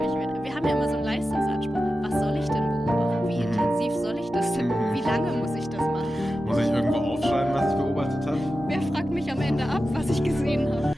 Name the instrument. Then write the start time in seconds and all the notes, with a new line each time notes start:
felt piano
Already playing: C2 C3 G3 D#4 G4 A#4 C5 D#5 G5 A#5
0.63 D2 D3 A4 D5 A5
1.01 A3
1.31 A5
1.35 D4 G4 G5
1.74 A3 F#4 F#5
2.12 D2 D3 G4 D5 G5
2.49 A3 A4 A5
2.86 A#1 A#2 A#4 D5 F5 A#5
3.22 F3
3.58 D4 A#4 D5 A#5
3.95 F4
4.33 F3 G4 G5
4.69 A4 A5
5.05 D#1 D#2 A#4 D#5 G5 A#5
5.42 A#2
5.79 D#3 A#4 G5 A#5
6.18 G3
6.51 A#2 D4 D5
6.87 D#4 D#5
7.23 C2 F4 D5 F5
7.58 G2 G4 D#5 G5
7.97 C3
8.32 D#3
8.68 G2
9.37 D1 D2
9.73 A#2
10.09 D1 D2
10.46 A2 D5
10.83 D3 F#5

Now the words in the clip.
Ich, wir haben ja immer so einen Leistungsanspruch. Was soll ich denn beobachten? Wie mhm. intensiv soll ich das denn? Mhm. Wie lange muss ich das machen? Muss ich irgendwo aufschreiben, was ich beobachtet habe? Wer fragt mich am Ende ab, was ich gesehen habe?